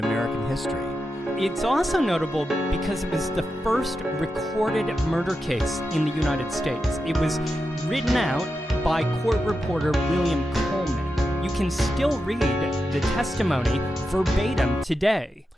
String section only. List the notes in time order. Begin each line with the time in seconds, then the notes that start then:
0.03 G#3 C#4 F4 C#5
2.50 A3 F#4
4.67 G#3 C#4 F4 C#5
7.15 A#3 D#4 F#4 D#5
9.94 F3 G#3 C#4 F4
12.41 F#3 A3 F#4
14.57 F3 G#3 F4